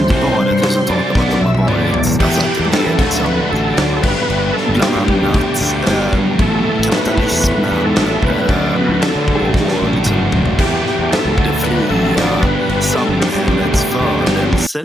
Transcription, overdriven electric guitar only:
0.11 0.35 C3 medium
0.11 0.36 G3 loud
0.11 0.36 C4 loud
0.36 0.60 C3 medium
0.36 0.60 G3 medium
0.62 0.86 C3 medium
0.62 0.86 G3 medium
0.88 1.13 C3 medium
0.88 1.14 G3 medium
0.88 1.14 C4 loud
1.15 1.40 B2 loud
1.15 1.40 F#3 loud
1.15 1.40 B3 loud
1.41 1.65 B2 medium
1.41 1.65 F#3 medium
1.67 1.92 B2 medium
1.67 1.93 F#3 loud
1.67 1.93 B3 medium
1.94 2.18 B2 medium
1.94 2.18 F#3 medium
2.19 2.70 E3 medium
2.19 2.47 B3 loud
2.19 2.46 E4 loud
2.19 2.44 G4 loud
2.45 2.72 B3 medium
2.45 2.72 E4 medium
2.45 2.74 G4 medium
2.72 2.97 E3 medium
2.72 2.97 B3 medium
2.72 2.98 E4 medium
2.72 2.98 G4 medium
2.98 3.76 D3 medium
2.98 3.77 F#3 medium
2.98 3.53 A3 medium
2.98 3.51 D4 medium
2.98 3.49 F#4 loud
3.51 3.78 A3 medium
3.51 3.78 D4 medium
3.51 3.79 F#4 medium
3.77 4.02 D3 loud
3.77 4.02 F#3 medium
3.77 4.03 A3 medium
3.77 4.03 D4 medium
3.77 4.03 F#4 loud
4.03 4.28 G3 medium
4.03 4.29 B3 medium
4.03 4.30 D4 medium
4.03 4.30 G4 medium
4.29 4.79 G3 medium
4.29 4.57 B3 loud
4.29 4.55 D4 loud
4.29 4.53 G4 loud
4.54 4.81 B3 medium
4.54 4.81 D4 medium
4.54 4.82 G4 medium
4.80 5.33 G3 medium
4.80 5.10 B3 medium
4.80 5.08 D4 medium
4.80 5.06 G4 medium
5.07 5.61 B3 medium
5.07 5.60 D4 medium
5.07 5.58 G4 medium
5.59 5.84 B3 medium
5.59 5.86 D4 medium
5.59 5.86 G4 medium
5.85 6.37 G3 medium
5.85 6.37 B3 loud
5.85 6.38 D4 loud
5.85 6.38 G4 loud
6.38 6.90 A3 loud
6.38 6.67 B3 loud
6.38 6.67 E4 medium
6.38 6.65 A4 loud
6.65 6.91 B3 medium
6.65 6.93 E4 medium
6.65 6.94 A4 medium
6.91 7.76 A3 medium
6.91 7.20 B3 medium
6.91 7.19 E4 medium
6.91 7.17 A4 medium
7.18 7.72 B3 medium
7.18 7.71 E4 medium
7.18 7.68 A4 medium
7.70 7.96 B3 medium
7.70 7.97 E4 medium
7.70 7.98 A4 medium
7.96 8.47 A3 medium
7.96 8.48 B3 loud
7.96 8.51 E4 loud
7.96 8.49 A4 loud
8.49 9.02 D3 medium
8.49 9.00 F#3 medium
8.49 8.78 A3 loud
8.49 8.76 D4 loud
8.49 8.74 F#4 loud
8.75 9.01 A3 medium
8.75 9.02 D4 medium
8.75 9.03 F#4 medium
9.01 9.54 F#3 medium
9.01 9.29 A3 medium
9.01 9.28 D4 medium
9.01 9.26 F#4 medium
9.27 9.81 A3 medium
9.27 9.80 D4 medium
9.27 9.78 F#4 medium
9.79 10.06 A3 medium
9.79 10.07 D4 medium
9.79 10.07 F#4 medium
10.05 10.57 D3 medium
10.05 10.57 F#3 medium
10.05 10.58 A3 medium
10.05 10.58 D4 medium
10.05 10.58 F#4 loud
10.57 11.09 E3 medium
10.57 10.86 B3 medium
10.57 10.85 E4 medium
10.57 10.83 G4 medium
10.84 11.10 B3 medium
10.84 11.11 E4 medium
10.84 11.13 G4 medium
11.10 11.36 E3 medium
11.10 11.36 B3 medium
11.10 11.37 E4 medium
11.10 11.36 G4 medium
11.36 12.14 D3 medium
11.36 12.15 F#3 medium
11.36 11.91 A3 medium
11.36 11.90 D4 medium
11.36 11.88 F#4 medium
11.89 12.16 A3 medium
11.89 12.17 D4 medium
11.89 12.18 F#4 medium
12.15 12.40 D3 medium
12.15 12.41 F#3 loud
12.15 12.42 A3 medium
12.15 12.42 D4 medium
12.15 12.41 F#4 loud
12.42 12.67 G3 medium
12.42 12.69 B3 medium
12.42 12.69 D4 medium
12.42 12.71 G4 medium
12.68 13.20 G3 medium
12.68 12.97 B3 medium
12.68 12.95 D4 medium
12.68 12.93 G4 loud
12.95 13.21 B3 medium
12.95 13.22 D4 medium
12.95 13.23 G4 medium
13.21 13.74 G3 medium
13.21 13.50 B3 medium
13.21 13.47 D4 medium
13.21 13.46 G4 medium
13.47 14.02 B3 medium
13.47 14.00 D4 medium
13.47 13.98 G4 medium
13.99 14.25 B3 medium
13.99 14.26 D4 medium
13.99 14.27 G4 medium
14.25 14.67 G3 loud
14.25 14.67 B3 loud
14.25 14.67 D4 loud
14.25 14.67 G4 loud

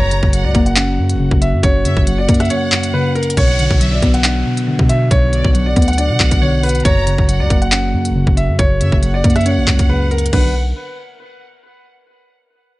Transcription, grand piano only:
0.00 0.41 C#5 loud
0.44 0.62 D5 medium
0.66 0.74 F#5 medium
0.76 1.38 F#5 medium
1.42 1.59 E5 medium
1.63 2.15 C#5 loud
2.18 2.36 D5 medium
2.40 2.48 E5 medium
2.50 2.91 C#5 medium
2.94 3.11 B4 medium
3.15 3.33 A#4 medium
3.37 3.89 C#5 loud
3.92 4.10 D5 medium
4.14 4.22 F#5 medium
4.24 4.85 F#5 medium
4.89 5.07 E5 medium
5.11 5.63 C#5 loud
5.66 5.84 D5 medium
5.88 5.96 F#5 medium
5.98 6.39 D5 medium
6.42 6.59 C#5 medium
6.63 6.81 B4 medium
6.85 7.37 C#5 loud
7.40 7.58 D5 medium
7.62 7.70 F#5 medium
7.72 8.33 F#5 medium
8.37 8.55 E5 medium
8.59 9.11 C#5 loud
9.14 9.32 D5 medium
9.36 9.44 E5 medium
9.46 9.87 C#5 medium
9.89 10.07 B4 medium
10.11 10.29 A#4 medium
10.33 10.53 B4 medium

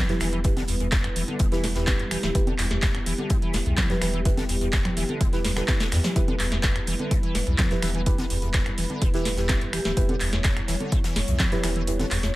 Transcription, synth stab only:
0.09 0.19 E4 medium
0.09 0.19 G4 medium
0.09 0.19 B4 loud
0.21 0.34 E4 medium
0.21 0.34 G4 medium
0.21 0.34 B4 loud
0.45 0.53 E4 medium
0.45 0.53 G4 medium
0.45 0.53 B4 medium
1.52 1.64 E4 loud
1.52 1.64 G4 medium
1.52 1.64 B4 loud
1.76 2.32 E4 loud
1.76 2.32 G4 medium
1.76 2.32 B4 loud
2.35 2.43 E4 medium
2.35 2.43 G4 medium
2.35 2.43 B4 loud
3.90 4.00 E4 loud
3.90 4.00 G4 medium
3.90 4.00 B4 loud
4.02 4.14 E4 medium
4.02 4.14 G4 medium
4.02 4.14 B4 loud
4.26 4.34 E4 medium
4.26 4.33 G4 medium
4.26 4.34 B4 medium
5.33 5.45 E4 medium
5.33 5.45 G4 medium
5.33 5.45 B4 loud
5.57 5.64 E4 medium
5.57 5.64 G4 medium
5.57 5.64 B4 medium
6.16 6.24 E4 medium
6.16 6.24 G4 medium
6.16 6.24 B4 loud
7.71 7.81 E4 loud
7.71 7.81 G4 medium
7.71 7.81 B4 loud
7.83 7.95 E4 medium
7.83 7.95 G4 medium
7.83 7.95 B4 loud
8.06 8.14 E4 medium
8.06 8.14 G4 medium
8.06 8.14 B4 medium
9.14 9.26 E4 medium
9.14 9.26 G4 medium
9.14 9.26 B4 loud
9.38 9.94 E4 medium
9.38 9.94 G4 medium
9.38 9.94 B4 loud
9.97 10.05 E4 loud
9.97 10.05 G4 medium
9.97 10.05 B4 loud
11.52 11.62 E4 loud
11.52 11.62 G4 medium
11.52 11.62 B4 loud
11.64 11.76 E4 medium
11.64 11.76 G4 medium
11.64 11.76 B4 loud
11.87 11.95 E4 medium
11.87 11.95 G4 medium
11.87 11.95 B4 medium

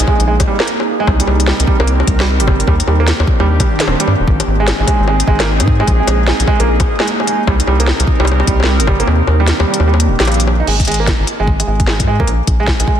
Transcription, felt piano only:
0.07 0.19 G#3 medium
0.28 0.32 G#3 medium
0.47 0.55 G3 medium
0.60 0.67 A#3 loud
1.00 1.05 G#3 loud
1.20 1.25 G3 medium
1.27 1.39 G3 medium
1.47 1.52 G3 medium
1.68 1.76 G3 medium
1.80 1.87 A#3 loud
2.20 2.25 G3 loud
2.40 2.45 G3 medium
2.48 2.59 G3 medium
2.68 2.72 G3 medium
2.88 2.96 G3 medium
3.00 3.07 A#3 loud
3.40 3.45 G3 loud
3.60 3.65 G3 medium
3.80 3.87 D#3 medium
3.88 3.92 C4 medium
4.00 4.07 G3 loud
4.60 4.65 G#3 loud
4.80 4.85 G#3 medium
4.87 4.99 G#3 medium
5.08 5.12 G#3 medium
5.28 5.36 G#3 loud
5.40 5.47 A#3 loud
5.80 5.85 G#3 loud
6.00 6.05 G#3 medium
6.08 6.19 G#3 medium
6.28 6.32 G#3 medium
6.48 6.56 G#3 loud
6.60 6.67 A#3 loud
7.00 7.05 G#3 loud
7.20 7.25 G#3 medium
7.27 7.39 G#3 medium
7.47 7.52 G3 medium
7.67 7.75 G3 loud
7.80 7.87 A#3 loud
8.20 8.25 G3 loud
8.40 8.45 G3 medium
8.47 8.59 G3 medium
8.67 8.72 G3 medium
8.87 8.95 G3 loud
9.00 9.07 A#3 loud
9.40 9.45 G3 loud
9.60 9.65 G3 medium
9.68 9.79 G3 medium
9.88 9.92 G3 medium
10.20 10.27 G4 loud
10.28 10.36 G2 medium
10.60 10.65 D#4 medium
10.68 10.72 G#3 medium
10.88 10.96 G#3 medium
11.00 11.07 A#3 loud
11.40 11.45 G#3 loud
11.60 11.65 G#3 medium
11.68 11.79 G#3 medium
11.88 11.92 G#3 medium
12.08 12.16 G#3 loud
12.20 12.27 A#3 loud
12.60 12.65 G#3 loud
12.80 12.85 G#3 medium
12.88 12.99 G#3 medium

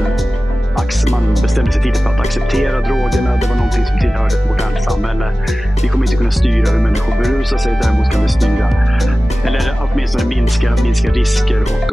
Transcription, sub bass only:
0.00 0.75 E1 medium
0.94 1.63 A1 loud
1.66 2.22 G1 loud
2.24 3.10 D1 medium
3.13 3.39 B1 medium
3.42 3.85 G1 medium
3.88 4.57 G1 medium
4.59 5.45 D1 medium
5.64 6.33 G1 loud
6.36 6.92 A1 loud
6.95 7.81 E1 medium
7.83 8.09 C2 medium
8.13 8.55 A1 medium
8.58 9.28 A1 medium
9.30 10.16 E1 medium
10.35 11.04 A1 loud
11.07 11.63 G1 loud
11.65 11.89 D1 medium

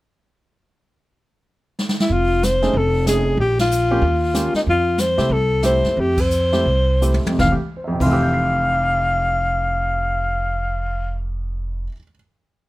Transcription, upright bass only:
2.10 2.71 F1 medium
2.73 3.34 F1 medium
3.37 3.98 A#1 medium
4.02 4.50 D#2 medium
4.54 muted upright bass stroke soft
4.67 5.15 F2 medium
5.18 5.29 C3 medium
5.30 5.80 C2 medium
5.84 5.95 F#2 medium
5.97 6.62 F2 medium
6.65 7.21 C2 medium
7.24 muted upright bass stroke soft
7.39 7.52 F1 medium
8.00 11.86 F1 medium

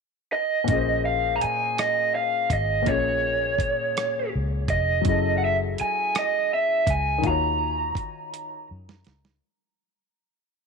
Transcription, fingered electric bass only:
0.69 1.38 A#1 medium
1.44 muted fingered electric bass stroke soft
2.51 2.88 G#1 medium
2.88 3.56 A#1 medium
3.60 muted fingered electric bass stroke soft
4.35 4.67 C#2 medium
4.70 5.02 F1 medium
5.06 5.74 F#1 medium
5.81 muted fingered electric bass stroke soft
6.88 7.20 C#2 medium
7.25 7.93 D#2 loud
7.96 muted fingered electric bass stroke soft
8.71 9.03 F#2 medium
9.07 9.39 C#2 medium

